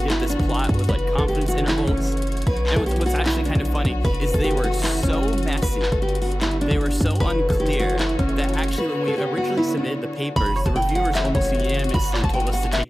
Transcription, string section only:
0, 0, Header, 1, 2, 480
1, 0, Start_track
1, 0, Tempo, 394737
1, 1080, Time_signature, 4, 2, 24, 8
1, 15624, End_track
2, 0, Start_track
2, 0, Title_t, "String section"
2, 0, Program_c, 0, 48
2, 0, Note_on_c, 0, 50, 84
2, 0, Note_on_c, 0, 55, 79
2, 0, Note_on_c, 0, 59, 77
2, 0, Note_on_c, 0, 66, 90
2, 1061, Note_off_c, 0, 50, 0
2, 1061, Note_off_c, 0, 55, 0
2, 1061, Note_off_c, 0, 59, 0
2, 1081, Note_on_c, 0, 52, 85
2, 1081, Note_on_c, 0, 57, 81
2, 1081, Note_on_c, 0, 73, 78
2, 2952, Note_off_c, 0, 66, 0
2, 2981, Note_off_c, 0, 52, 0
2, 2981, Note_off_c, 0, 57, 0
2, 3000, Note_on_c, 0, 50, 83
2, 3001, Note_on_c, 0, 59, 79
2, 3001, Note_on_c, 0, 66, 94
2, 4882, Note_off_c, 0, 73, 0
2, 4901, Note_off_c, 0, 50, 0
2, 4901, Note_off_c, 0, 59, 0
2, 4920, Note_on_c, 0, 57, 78
2, 4920, Note_on_c, 0, 61, 79
2, 4921, Note_on_c, 0, 52, 85
2, 6821, Note_off_c, 0, 52, 0
2, 6821, Note_off_c, 0, 57, 0
2, 6821, Note_off_c, 0, 61, 0
2, 6841, Note_on_c, 0, 50, 84
2, 6841, Note_on_c, 0, 55, 78
2, 6841, Note_on_c, 0, 59, 78
2, 8712, Note_off_c, 0, 66, 0
2, 8741, Note_off_c, 0, 50, 0
2, 8741, Note_off_c, 0, 55, 0
2, 8741, Note_off_c, 0, 59, 0
2, 8759, Note_on_c, 0, 57, 79
2, 8759, Note_on_c, 0, 73, 82
2, 8760, Note_on_c, 0, 52, 87
2, 8760, Note_on_c, 0, 66, 94
2, 10661, Note_off_c, 0, 52, 0
2, 10661, Note_off_c, 0, 57, 0
2, 10680, Note_on_c, 0, 50, 85
2, 10680, Note_on_c, 0, 59, 79
2, 12562, Note_off_c, 0, 66, 0
2, 12562, Note_off_c, 0, 73, 0
2, 12581, Note_off_c, 0, 50, 0
2, 12581, Note_off_c, 0, 59, 0
2, 12600, Note_on_c, 0, 66, 96
2, 12601, Note_on_c, 0, 52, 87
2, 12601, Note_on_c, 0, 57, 76
2, 12601, Note_on_c, 0, 61, 81
2, 14501, Note_off_c, 0, 52, 0
2, 14501, Note_off_c, 0, 57, 0
2, 14501, Note_off_c, 0, 61, 0
2, 14521, Note_on_c, 0, 50, 89
2, 14521, Note_on_c, 0, 55, 82
2, 14521, Note_on_c, 0, 59, 81
2, 15624, Note_off_c, 0, 50, 0
2, 15624, Note_off_c, 0, 55, 0
2, 15624, Note_off_c, 0, 59, 0
2, 15624, Note_off_c, 0, 66, 0
2, 15624, End_track
0, 0, End_of_file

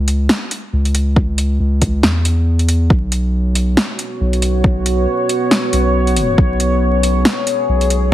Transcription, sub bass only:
0, 0, Header, 1, 2, 480
1, 0, Start_track
1, 0, Tempo, 434783
1, 1285, Time_signature, 4, 2, 24, 8
1, 8983, End_track
2, 0, Start_track
2, 0, Title_t, "Sub bass"
2, 0, Program_c, 0, 38
2, 0, Note_on_c, 0, 37, 93
2, 308, Note_off_c, 0, 37, 0
2, 804, Note_on_c, 0, 37, 100
2, 1748, Note_off_c, 0, 37, 0
2, 1763, Note_on_c, 0, 37, 101
2, 2228, Note_off_c, 0, 37, 0
2, 2243, Note_on_c, 0, 40, 99
2, 3188, Note_off_c, 0, 40, 0
2, 3204, Note_on_c, 0, 35, 100
2, 4148, Note_off_c, 0, 35, 0
2, 4642, Note_on_c, 0, 35, 96
2, 5587, Note_off_c, 0, 35, 0
2, 6323, Note_on_c, 0, 35, 98
2, 7028, Note_off_c, 0, 35, 0
2, 7044, Note_on_c, 0, 35, 98
2, 7988, Note_off_c, 0, 35, 0
2, 8486, Note_on_c, 0, 35, 98
2, 8983, Note_off_c, 0, 35, 0
2, 8983, End_track
0, 0, End_of_file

